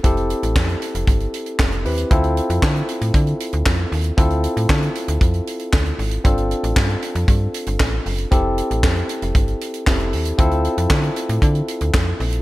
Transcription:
<<
  \new Staff \with { instrumentName = "Tine electric piano" } { \time 4/4 \key d \minor \tempo 4 = 116 <c' e' g' a'>2.~ <c' e' g' a'>8 <c' e' g' b'>8 | <c' e' f' a'>1 | <c' e' f' a'>1 | <c' d' f' a'>1 |
<c' e' g' a'>2. <c' e' g' a'>4 | <c' e' f' a'>1 | }
  \new Staff \with { instrumentName = "FM bass" } { \clef bass \time 4/4 \key d \minor f,,8. a,,16 f,8 r16 f,,16 g,,8 r8 f,,8 ees,8 | d,8. f,16 d8 r16 a,16 d8 r16 d,16 f,8 ees,8 | d,8. a,16 d8 r16 d,16 f,8 r8 d,8 gis,,8 | g,,8. a,,16 g,8 r16 f,16 g,8 r16 g,,16 a,,8 fis,,8 |
f,,8. a,,16 f,8 r16 f,,16 g,,8 r8 f,,8 ees,8 | d,8. f,16 d8 r16 a,16 d8 r16 d,16 f,8 bes,,8 | }
  \new DrumStaff \with { instrumentName = "Drums" } \drummode { \time 4/4 <hh bd>16 hh16 hh16 hh16 <hc bd sn>16 hh16 hh16 hh16 <hh bd>16 hh16 hh16 hh16 <hc bd sn>16 hh16 hho16 hh16 | <hh bd>16 hh16 hh16 hh16 <hc bd sn>16 hh16 hh16 hh16 <hh bd>16 hh16 hh16 hh16 <hc bd sn>8 hho16 hh16 | <hh bd>16 hh16 hh16 hh16 <hc bd sn>16 hh16 hh16 hh16 <hh bd>16 hh16 hh16 hh16 <hc bd sn>16 hh16 hho16 hh16 | <hh bd>16 hh16 hh16 hh16 <hc bd sn>16 hh16 hh16 hh16 <hh bd>8 hh16 hh16 <hc bd sn>8 hho16 hh16 |
<hh bd>8 hh16 hh16 <hc bd sn>16 hh16 hh16 hh16 <hh bd>16 hh16 hh16 hh16 <hc bd sn>16 hh16 hho16 hh16 | <hh bd>16 hh16 hh16 hh16 <hc bd sn>16 hh16 hh16 hh16 <hh bd>16 hh16 hh16 hh16 <hc bd sn>8 hho16 hh16 | }
>>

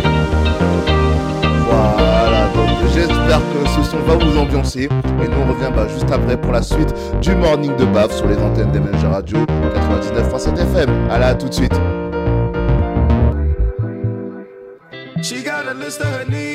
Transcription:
<<
  \new Staff \with { instrumentName = "Clean electric guitar" } { \time 4/4 \key c \minor \tempo 4 = 108 <g' c'' ees''>16 r8 <g' c'' ees''>16 r8 <g' c'' ees''>16 <g' c'' ees''>16 r8 <g' c'' ees''>16 r8. <f' bes' d''>16 <f' bes' d''>16 | <f' bes' d''>16 r8 <f' bes' d''>16 r8 <f' bes' d''>16 <f' bes' d''>16 r8 <f' bes' d''>16 r8. <f' bes' d''>16 <f' bes' d''>16 | r1 | r1 |
r1 | r1 | }
  \new Staff \with { instrumentName = "Horn section" } { \time 4/4 \key c \minor bes'8 bes'8 r8 g'8 r8 g'8. r8. | g'8 f'8 r8 d'8 r8 f'8 r4 | r1 | r1 |
r1 | r1 | }
  \new Staff \with { instrumentName = "Grand piano" } { \time 4/4 \key c \minor << { r1 | r1 | r1 | r1 |
r1 | r2. f''8 ees''8 | } \\ { <g c' ees' bes'>8. r16 <g c' ees' bes'>8. r16 <g c' ees' g'>8. r16 <g c' ees' c''>8 <f bes d' bes'>8~ | <f bes d' bes'>8. r16 <f bes d' bes'>8. r16 <f bes d' bes'>8. r16 <f bes d' bes'>8. r16 | r4 r16 <ees c' bes'>16 <ees c' bes'>16 <ees c' bes'>16 <ees c' bes'>4. r8 | <g f' bes'>8. r16 <g f' bes'>8 r16 <g f' bes'>8 r16 <g f' c''>4. |
r4 r16 <g ees' c''>16 <g ees' g'>16 <g ees' c''>16 <g ees' c''>4. <f d' bes'>8~ | <f d' bes'>8. r16 <f d' bes'>8 r16 <f d' bes'>8 r16 <f d' bes'>4. | } >> }
  \new Staff \with { instrumentName = "Supersaw synth" } { \time 4/4 \key c \minor <ees c' g'>2.~ <ees c' g'>8 <d bes f'>8~ | <d bes f'>1 | r1 | r1 |
r1 | r1 | }
  \new Staff \with { instrumentName = "Analog synth bass" } { \clef bass \time 4/4 \key c \minor ees,8 ees,8 f,8 ees,8. r16 ees,8 c,8 bes,,8 | bes,,8 bes,,8 c,8 bes,,8. r16 bes,,8 r16 c,16 bes,,16 b,,16 | c,8 r16 c16 c,8 c,8 r16 bes,,16 r16 c,16 bes,,8 fis,,8 | g,,8 r16 g,,16 bes,,8 r8 g,8 r16 g,,16 bes,,8 d,8 |
ees,8 r16 ees16 ees,8 ees,8 r16 c,16 r16 ees,16 c,8 bes,,8 | bes,,8 r16 bes,,16 f,8 r8 bes,,8 c,16 c,16 bes,,16 bes,,16 bes,8 | }
>>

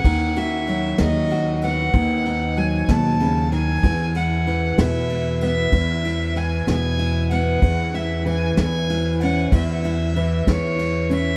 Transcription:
<<
  \new Staff \with { instrumentName = "Fiddle" } { \time 6/8 \key e \major \tempo 4. = 63 fis''8 e''4 dis''4 fis''8~ | fis''4 gis''8 a''4 gis''8~ | gis''8 fis''4 e''4 e''8~ | e''4 gis''8 gis''4 fis''8~ |
fis''8 e''8 gis''8 gis''4 fis''8 | e''4. cis''4 e''8 | }
  \new Staff \with { instrumentName = "Steel-string acoustic guitar" } { \clef bass \time 6/8 \key e \major << { r8 fis'4. fis'8 b8 | r8 dis'2~ dis'8 | r8 e'4. e'8 b8 | r8 e'4. e'8 b8 |
r8 e'4. e'8 cis'8 | r8 e'4. e'8 cis'8 | } \\ { dis4 fis8 dis4. | dis4 fis8 b,8 cis8 dis8 | e,4 e8 b,4. | e,4 e8 b,4. |
e,4 e8 e,4. | e,4 e8 e,4. | } >> }
  \new Staff \with { instrumentName = "Upright bass" } { \clef bass \time 6/8 \key e \major dis,4. dis,4. | dis,4. dis,4. | e,4. e,4. | e,4. e,4. |
e,4. e,4. | e,4. e,4. | }
  \new DrumStaff \with { instrumentName = "Drums" } \drummode { \time 6/8 <bd cymr>8 cymr8 cymr8 <cymr sn>8 cymr8 cymr8 | <bd cymr>8 cymr8 cymr8 <bd cymr sn>8 cymr8 cymr8 | <bd cymr>8 cymr8 cymr8 <cymr sn>8 cymr8 cymr8 | <bd cymr>8 cymr8 cymr8 <cymr sn>8 cymr8 cymr8 |
<bd cymr>8 cymr8 cymr8 <cymr sn>8 cymr8 cymr8 | <bd cymr>8 cymr8 cymr8 <bd cymr sn>8 cymr8 cymr8 | }
>>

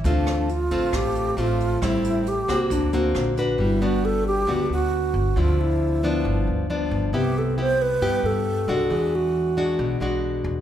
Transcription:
<<
  \new Staff \with { instrumentName = "Alto flute" } { \time 4/4 \key g \dorian \tempo 4 = 135 d'4 f'4 g'4 f'4 | e'4 g'4 d'4. r8 | e'8 fis'8 a'8 g'4 fis'4. | f'8 e'2 r4. |
g'8 a'8 c''8 b'4 a'4. | gis'8 fis'2 r4. | }
  \new Staff \with { instrumentName = "Nylon-string guitar" } { \time 4/4 \key g \dorian << { <a c' f'>4 r8 <a c' f'>4. <a c' f'>4 | <g c' e'>4 r8 <bes c' fis'>4 <ais c' fis'>4 <d' fis' b'>8~ | <d' fis' b'>8 <b d' fis'>4. <b d' fis'>2 | <f c' e'>4. <f b d'>4. <f b d'>4 |
<b e' g'>4 <b e' g'>8 r8 <b e' g'>4. <gis d' fis'>8~ | <gis d' fis'>4. <gis d' fis'>4 <gis d' fis'>4. | } \\ { d2 a,2 | a,2 d2 | g2 d2 | d2 g,2 |
c2 g,2 | e2 b,2 | } >> }
  \new Staff \with { instrumentName = "Upright bass" } { \clef bass \time 4/4 \key g \dorian d,4. a,,8 a,,4 a,,4 | a,,4. c,8 d,4 ais,,4 | g,,2 d,8 d,4 g,,8 | d,2 g,,8 d,4 g,,8 |
c,2 g,8 g,4 c,8 | e,2 b,,8 b,,4 e,8 | }
  \new DrumStaff \with { instrumentName = "Drums" } \drummode { \time 4/4 <hh bd>8 <hh ss>8 hh8 <hh bd>8 <hh bd ss>8 hh8 hh8 <hh bd>8 | <hh bd ss>8 hh8 hh8 <hh bd ss>8 <hh bd>8 hh8 <hh ss>8 <hh bd>8 | r4 r4 r4 r4 | r4 r4 r4 r4 |
r4 r4 r4 r4 | r4 r4 r4 r4 | }
>>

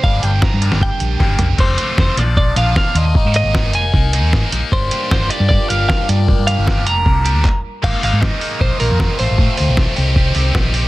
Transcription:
<<
  \new Staff \with { instrumentName = "Clean electric guitar" } { \time 4/4 \key g \phrygian \tempo 4 = 154 f''8 g''8 bes''4 g''2 | c''4 c''8 d''8 d''8 f''8 f''8 ees''8~ | ees''8 ees''4 aes''2 r8 | c''4 c''8 d''8 d''8 f''8 f''8 d''8~ |
d''8 f''4 bes''2 r8 | f''8 f''8 ees''4 c''8 bes'4 c''8~ | c''2.~ c''8 r8 | }
  \new Staff \with { instrumentName = "Analog synth pad" } { \time 4/4 \key g \phrygian <d' g' bes' g''>1 | r1 | r1 | <g d' f' bes'>1~ |
<g d' f' bes'>2. r4 | <bes' ees'' bes''>2.~ <bes' ees'' bes''>8 r8 | r4. bes'2~ bes'8 | }
  \new Staff \with { instrumentName = "Overdriven electric guitar" } { \time 4/4 \key g \phrygian <g bes d'>8 r4 <g bes d'>8 r4 <g bes d'>8 r8 | <a c' f'>4 <a c' f'>8 <f bes d' f'>8 <f bes d' f'>8 <bes d' f'>4 <bes d' f'>8 | <ees bes ees'>4 <ees bes ees'>8 <bes ees'>8 <ees bes ees'>8 <bes ees'>4 <bes ees'>8 | <bes d' g'>4 <bes d' g'>8 <d' g'>8 <bes d' g'>8 <d' g'>4 <d' g'>8 |
<bes d' g'>4 <bes d' g'>8 <d' g'>8 <bes d' g'>8 <d' g'>8 r4 | <ees bes ees'>8 <ees bes ees'>8 <ees bes ees'>8 <ees bes ees'>8 <ees bes ees' f'>8 <ees bes ees' f'>8 <ees bes ees' f'>8 <a c' f'>8 | <a c' f'>8 <a c' f'>8 <a c' f'>8 <c' ees' g'>8 <c' ees' g'>8 <c' ees' g'>8 <c' ees' g'>8 <c' ees' g'>8 | }
  \new Staff \with { instrumentName = "Distorted electric guitar" } { \time 4/4 \key g \phrygian <g, d g bes d'>1 | r8 <f a c' f'>8 <f a c' f'>8 r4 <f bes d' f'>8 <f bes d' f'>8 r8 | r8 <aes bes ees' aes'>8 <aes bes ees' aes'>8 r4 <aes bes ees' aes'>8 <aes bes ees' aes'>8 r8 | r8 <g bes d' g'>8 <g bes d' g'>8 r4 <g bes d' g'>8 <g bes d' g'>8 r8 |
r8 <g bes d' g'>8 <g bes d' g'>8 r4 <g bes d' g'>8 r4 | <aes bes ees' aes'>8 <aes bes ees' aes'>8 <aes bes ees' aes'>8 <aes bes ees' aes'>8 <bes, ees bes ees' f'>8 <bes, ees bes ees' f'>8 <bes, ees bes ees' f'>8 <a, f a c' f'>8 | <a, f a c' f'>8 <a, f a c' f'>8 <a, f a c' f'>8 <c ees g c' g'>8 <c ees g c' g'>8 <c ees g c' g'>8 <c ees g c' g'>8 <c ees g c' g'>8 | }
  \new Staff \with { instrumentName = "Fingered electric bass" } { \clef bass \time 4/4 \key g \phrygian g,,8 g,,8. g,8 g,,8 r16 bes,,8 g,,8 f,,8 | f,,8 r8 f,,16 r16 bes,,4 bes,,8 r8 ees,8 | aes,,16 aes,8 aes,,8. f,,8 c,8. ees,16 aes,16 r16 bes,,16 r16 | g,,8 r8 g,,8 r16 g,8 r16 g,,8 r8 g,8~ |
g,16 g,8 g,,8. f,,8 c,8. d,16 r4 | aes,,16 r16 aes,,16 aes,8 r8. bes,,16 r16 bes,,16 f,8 r16 a,,16 a,,16 | a,16 r16 d,16 b,,8 r16 c,4 c,8 bes,,4 | }
  \new DrumStaff \with { instrumentName = "Drums" } \drummode { \time 4/4 bd8 hh8 <bd sn>8 hh16 sn16 bd8 hh8 <bd sn>8 <hh tomfh>8 | <cymc bd>8 hh8 <bd sn>8 <hh sn>8 bd8 hh8 <bd sn>8 hh8 | bd8 hh8 <bd sn>8 hh8 bd8 hh8 <bd sn>8 hh8 | bd8 hh8 <bd sn>8 hh8 bd8 hh8 <bd sn>8 hh8 |
bd8 hh8 <bd sn>8 hh8 bd8 hh8 <hc bd>4 | <cymc bd>8 hho8 <bd sn>8 hho8 bd8 hho8 <bd sn>8 hho8 | bd8 hho8 <bd sn>8 hho8 bd8 hho8 <bd sn>8 hho8 | }
>>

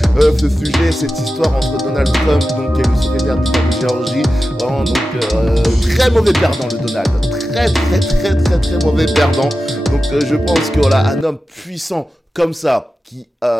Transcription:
<<
  \new Staff \with { instrumentName = "Analog synth pad" } { \time 4/4 \key d \phrygian \tempo 4 = 171 << { <c' ees' ees''>1~ | <c' ees' ees''>1~ | <c' ees' ees''>1~ | <c' ees' ees''>1 |
<a d' d''>1~ | <a d' d''>1~ | <a d' d''>1~ | <a d' d''>1 | } \\ { g'1~ | g'1 | f'1~ | f'1~ |
f'1~ | f'1~ | f'1~ | f'1 | } >> }
  \new Staff \with { instrumentName = "Synth drone" } { \time 4/4 \key d \phrygian r1 | r1 | r1 | r1 |
a1~ | a1~ | a1~ | a1 | }
  \new Staff \with { instrumentName = "Wobble bass" } { \clef bass \time 4/4 \key d \phrygian c,4. c,8 ees,8 r4. | r4. c,4 f,16 r8. d,8 | c,4. c,8 ees,8 r4. | r4. c,8 r4 bes,,4 |
d,4. d,8 f,8 r4. | r4. d,4 g,16 r8. ees,8 | d,4. d,8 f,8 r4. | r4. d,8 r8 c,16 g,8. r8 | }
  \new DrumStaff \with { instrumentName = "Drums" } \drummode { \time 4/4 <hh bd>16 toml16 tamb16 toml16 hh8 toml16 tamb16 <hh sn toml>8 tamb16 <hh toml>16 hh16 toml16 tamb8 | <hh bd toml>8 <tamb toml>8 hh16 toml8 <tamb toml>16 <hh sn>8 toml16 <hh tamb>16 <hh toml>8. toml16 | <hh bd>16 toml16 tamb8 <hh toml>8 toml16 tamb16 <hh sn>16 toml16 tamb16 <hh toml>16 hh8 <tamb toml>8 | <hh bd toml>8 tamb16 toml16 hh16 toml8 tamb16 <hh sn toml>8 toml16 <hh sn tamb>16 hh16 toml16 bd16 <tamb toml>16 |
<cymc hh bd>16 toml16 tamb16 toml16 hh8 toml16 tamb16 <hh sn toml>8 tamb16 <hh toml>16 hh16 toml16 tamb8 | <hh bd toml>8 <tamb toml>8 hh16 toml8 <tamb toml>16 <hh sn>8 toml16 <hh tamb>16 <hh toml>8. toml16 | <hh bd>16 toml16 tamb8 <hh toml>8 toml16 tamb16 <hh sn>16 toml16 tamb16 <hh toml>16 hh8 <tamb toml>8 | <hh bd toml>8 tamb16 toml16 hh16 toml8 tamb16 <hh sn toml>8 toml16 <hh tamb>16 hh16 toml8. | }
>>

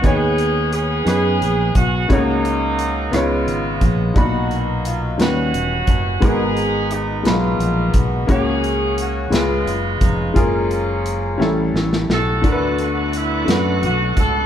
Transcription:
<<
  \new Staff \with { instrumentName = "Saxophone section" } { \time 6/8 \key fis \major \tempo 4. = 58 << { gis'4 gis'4. fis'8 | dis'4. eis'4 gis'8 | fis'8 r8 eis'8 fis'4. | gis'4 dis'8 eis'4 fis'8 |
gis'4 fis'8 eis'8 r8 dis'8 | cis'2 r8 a'8~ | a'8 fis'8 e'8 fis'8 fis'8 a'8 | } \\ { <b cis'>4 <b cis'>4. r8 | <fis ais>4. <gis b>4. | <ais dis'>4. <b cis'>4. | <b dis'>4. <ais b>4. |
cis'4. <gis b>4. | <eis ais>2 r8 fis'8~ | fis'4 r2 | } >> }
  \new Staff \with { instrumentName = "Upright piano" } { \time 6/8 \key fis \major <b dis' gis' cis''>4 r8 <b dis' gis' b'>4 r8 | <a ais cis' fis' cis''>4 r8 <b dis' eis' cis''>4 r8 | <ais, d' dis' fis' b''>4 r8 <g cis' dis' b'>4 r8 | <gis b fis' ais'>4 r8 <b, fis gis b''>4 r8 |
<ais cis' fis' cis''>4 r8 <gis cis' eis' b'>4 r8 | <gis eis' gis' ais'>4 r8 <g cis' e' a'>4 r8 | <a d' fis' ais' b'>4 r8 <a d' fis' b'>4 r8 | }
  \new Staff \with { instrumentName = "Upright piano" } { \clef bass \time 6/8 \key fis \major dis4. r4. | cis4. cis4. | b,4. dis4. | gis,4. r4. |
cis4. cis4. | r4. a,4. | d4. r4. | }
  \new Staff \with { instrumentName = "Tonewheel organ" } { \time 6/8 \key fis \major r2. | r2. | r2. | r2. |
r2. | r2. | <a b d' fis'>2. | }
  \new Staff \with { instrumentName = "Fingered electric bass" } { \clef bass \time 6/8 \key fis \major dis,4. fis,8 ais,,8 b,,8 | cis,4. cis,8 gis,,8 ais,,8 | b,,4. dis,8 e,,8 fis,,8 | gis,,4. b,,8 ais,,8 b,,8 |
cis,4. cis,8 fis,,8 eis,,8 | fis,,4. a,,8 a,,8 b,,8 | d,4. fis,8 b,,8 cis,8 | }
  \new DrumStaff \with { instrumentName = "Drums" } \drummode { \time 6/8 <hh bd>8 hh8 hh8 <hh ss>8 hh8 <hh bd>8 | <hh bd>8 hh8 hh8 <hh ss>8 hh8 <hh bd>8 | <hh bd>8 hh8 hh8 <hh sn>8 hh8 <hh bd>8 | <hh bd>8 hh8 hh8 <hh sn>8 hh8 <hh bd>8 |
<hh bd>8 hh8 hh8 <hh sn>8 hh8 <hh bd>8 | <hh bd>8 hh8 hh8 sn8 sn16 sn16 sn8 | <hh bd>8 hh8 hh8 <hh sn>8 hh8 <hh bd>8 | }
>>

